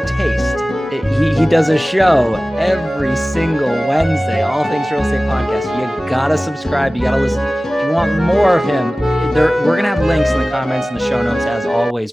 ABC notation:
X:1
M:3/4
L:1/16
Q:1/4=181
K:C#phr
V:1 name="Accordion"
c6 G2 A2 B2 | c4 ^e2 f2 d2 c2 | c6 d2 c2 ^e2 | c4 B2 c2 ^e4 |
f4 ^e2 f2 a4 | c4 G2 A2 G2 G2 | F8 z4 | B4 c4 d4 |
c2 ^A2 G4 F3 z | A4 B4 d4 | ^B2 ^d4 ^e2 f3 z | B4 c4 d4 |]
V:2 name="Violin"
z12 | z12 | z6 B2 G2 c2 | G4 G2 A2 c4 |
c4 c2 d2 f4 | G4 ^E2 F2 E2 E2 | C8 z4 | G4 G4 B4 |
^A2 F2 E4 C3 z | F4 F4 B4 | G2 ^B4 c2 ^d3 z | G4 G4 B4 |]
V:3 name="Steel-string acoustic guitar"
z4 [B,CFB]2 z2 [B,CFB]2 z2 | z4 [B,DGB]2 z2 [B,DGB]2 z2 | [A,CFA]4 [G,C^EG]2 z2 [G,CEG]2 z2 | z4 [G,CFG]2 z2 [G,CFG]2 z2 |
z4 [A,CFG]2 z2 [A,CFG]2 z2 | z4 [G,C^EG]2 z2 [G,CEG]2 z2 | z4 [A,CFA]2 z2 [A,CFA]2 z2 | z4 [CD^EB]2 z2 [CDEB]2 z2 |
z4 [CEF^A]2 z2 [CEFA]2 z2 | z4 [B,DFA]2 z2 [B,DFA]2 z2 | z4 [^B,^DFG]2 z2 [B,DFG]2 z2 | z4 [B,CEG]2 z2 [B,CEG]2 z2 |]
V:4 name="Upright bass" clef=bass
B,,,8 z4 | G,,,8 z4 | C,,4 C,,8 | C,,8 z4 |
F,,8 z4 | C,,8 z4 | F,,8 ^E,,2 C,,2 | C,,8 z4 |
C,,8 z4 | B,,,8 z4 | ^B,,,8 z4 | C,,8 z4 |]